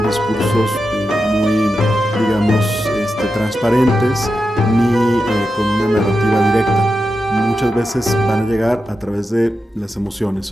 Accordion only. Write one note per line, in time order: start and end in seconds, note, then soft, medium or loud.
0.07 0.42 B4 medium
0.41 0.76 C5 medium
0.76 1.11 D5 medium
1.11 1.46 D#5 loud
1.46 1.81 D5 medium
1.80 2.15 C5 loud
2.15 2.43 B4 medium
2.41 2.48 F5 medium
2.50 2.82 D#5 medium
2.85 3.20 D5 medium
3.19 3.51 C5 medium
3.54 3.90 B4 medium
3.89 4.24 G4 medium
4.24 4.59 G#4 medium
4.59 4.94 G4 medium
4.93 5.29 B4 medium
5.29 5.93 C5 loud
5.90 5.97 G#4 medium
5.99 7.68 G4 medium
8.06 8.39 G4 medium